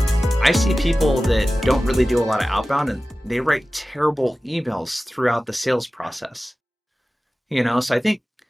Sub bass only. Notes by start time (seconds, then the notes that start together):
0.08 A1
0.78 E1
1.01 F1
1.24 F1
1.63 F1
1.94 F1
2.87 C2
3.10 F1
3.49 F1
3.80 F1
4.27 F1
4.65 C2
4.73 C2